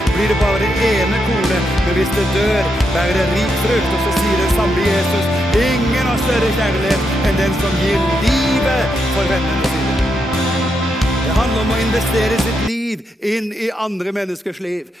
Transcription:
Already playing: analog synth pad E4 G4 G5
0.06 fingered electric bass C2, overdriven electric guitar C3 G3 C4 E4, cello A4, analog synth pad B4, kick, crash
0.41 fingered electric bass C2, overdriven electric guitar C3 G3 C4 E4, kick
0.75 fingered electric bass C2, overdriven electric guitar C3 G3 C4 E4, crash
0.93 overdriven electric guitar G3 C4 E4
1.09 overdriven electric guitar C3 G3 C4 E4
1.26 overdriven electric guitar G3 C4 E4
1.43 fingered electric bass C2, cello G4, snare, crash
1.61 overdriven electric guitar G3 C4 E4
1.78 overdriven electric guitar C3 G3 C4 E4, kick
1.94 overdriven electric guitar G3 C4 E4
2.11 fingered electric bass C2, overdriven electric guitar C3 G3 C4 E4, crash
2.29 overdriven electric guitar G3 C4 E4
2.45 fingered electric bass C2, overdriven electric guitar C3 G3 C4 E4, cello E4, muted overdriven electric guitar stroke
2.62 overdriven electric guitar G3 C4 E4
2.79 fingered electric bass C2, overdriven electric guitar C3 F3 C4 F4 A4, analog synth pad F3 A4 C5, cello D4, kick, crash
3.14 fingered electric bass C2, overdriven electric guitar F3 C4 F4 A4
3.47 fingered electric bass C2, overdriven electric guitar C3 F3 C4 F4 A4, cello C4, crash
3.65 overdriven electric guitar C4 F4 A4
3.82 fingered electric bass C2, overdriven electric guitar F3 C4 F4 A4, cello E4
4.00 overdriven electric guitar C4 F4 A4
4.17 fingered electric bass C2, snare, crash
4.34 overdriven electric guitar C4 F4 A4
4.50 overdriven electric guitar F3 C4 F4, cello F4, kick
4.54 overdriven electric guitar A4
4.68 overdriven electric guitar C4 F4 A4
4.83 fingered electric bass F2, overdriven electric guitar C3 F3 C4 F4, cello D4, crash
4.88 overdriven electric guitar A4
5.01 overdriven electric guitar C4 F4 A4
5.18 overdriven electric guitar F3 C4 F4, muted overdriven electric guitar stroke
5.22 overdriven electric guitar A4
5.36 overdriven electric guitar C4 F4 A4
5.52 fingered electric bass C2, overdriven electric guitar D3 F3 A3, cello C4, analog synth pad D4 A4 D5, kick, crash
5.57 overdriven electric guitar D4
5.87 fingered electric bass C2, overdriven electric guitar D3 F3 A3
5.91 overdriven electric guitar D4
6.21 fingered electric bass C2, overdriven electric guitar D3 F3 A3 D4, crash
6.38 overdriven electric guitar F3 A3 D4
6.56 overdriven electric guitar D3 F3 A3 D4
6.73 overdriven electric guitar F3 A3 D4
6.90 fingered electric bass C2, cello C4, snare, crash
7.07 overdriven electric guitar F3 A3 D4
7.24 overdriven electric guitar D3 F3 A3 D4, kick
7.41 overdriven electric guitar F3 A3 D4
7.58 fingered electric bass C2, overdriven electric guitar D3 F3 A3 D4, crash
7.75 overdriven electric guitar F3 A3 D4
7.92 fingered electric bass C2, overdriven electric guitar D3 F3 A3 D4, cello E4, muted overdriven electric guitar stroke
8.09 overdriven electric guitar F3 A3 D4
8.27 fingered electric bass C2, overdriven electric guitar C3 G3 C4 E4, cello D4, analog synth pad E4 G4 G5, kick, crash
8.60 fingered electric bass C2, overdriven electric guitar C3 G3 C4 E4
8.95 fingered electric bass C2, overdriven electric guitar C3 G3 C4 E4, cello C4, crash
9.11 overdriven electric guitar G3 C4 E4
9.29 fingered electric bass C2, overdriven electric guitar C3 G3 C4 E4
9.46 overdriven electric guitar G3 C4 E4
9.63 fingered electric bass C2, cello C4, snare, crash
9.80 overdriven electric guitar G3 C4 E4
9.97 overdriven electric guitar C3 G3 C4 E4, kick
10.14 overdriven electric guitar G3 C4 E4
10.31 fingered electric bass F2, overdriven electric guitar C3 G3 C4 E4, crash
10.49 overdriven electric guitar G3 C4 E4
10.66 overdriven electric guitar C3 G3 C4 E4, muted overdriven electric guitar stroke
10.83 overdriven electric guitar G3 C4 E4
11.00 fingered electric bass C2, overdriven electric guitar C3 G3 C4 E4, analog synth pad A5, kick, crash
11.34 fingered electric bass C2, overdriven electric guitar C3 G3 C4 E4, kick
11.69 fingered electric bass C2, overdriven electric guitar C3 G3 C4 E4, crash
11.86 overdriven electric guitar G3 C4 E4
12.03 overdriven electric guitar C3 G3 C4 E4
12.20 overdriven electric guitar G3 C4 E4
12.39 fingered electric bass C2, snare, crash
12.54 overdriven electric guitar G3 C4 E4

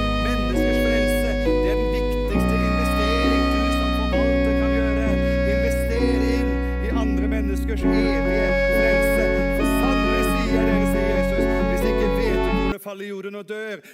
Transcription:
Already playing: sub bass G#1, felt piano G#2, cello B3, violin D#5
0.55 felt piano B3 D#4 F#4, violin C#5
1.45 felt piano B3 D#4 F#4, violin B4
2.33 felt piano B1, sub bass B1, cello C#4, violin D#5
3.22 felt piano B3 C#4 F#4
4.13 felt piano B3 C#4 F#4, cello C#4, violin C#5
5.05 felt piano B1, violin C#5
5.96 felt piano B3 C#4 F#4, cello C#4, violin B4
6.91 felt piano B3 C#4 F#4
7.81 sub bass F#1, felt piano F#2, cello A3, viola F#4, violin C#5
8.02 cello F#3, viola C#4
8.25 cello A3, viola F#4
8.48 cello F#3, viola C#4
8.71 cello A3, felt piano A3 C#4 F#4, viola F#4
8.91 cello F#3, viola C#4
9.15 cello A3, viola F#4
9.37 cello F#3, viola C#4
9.60 felt piano A3 C#4 F#4, cello A3, viola F#4, violin D#5
9.82 cello F#3, viola C#4
10.04 cello A3, viola F#4
10.27 cello F#3, viola C#4
10.48 felt piano F#2, cello A3, viola F#4, violin C#5
10.71 cello F#3, viola C#4
10.93 cello A3, viola F#4
11.15 cello F#3, viola C#4
11.38 felt piano A3 C#4 F#4, cello A3, viola F#4
11.60 cello F#3, viola C#4
11.81 cello A3, viola F#4, violin B4
12.03 cello F#3, viola C#4
12.26 felt piano A3 C#4 F#4, cello A3, viola F#4, violin A4
12.48 viola C#4
12.52 cello F#3

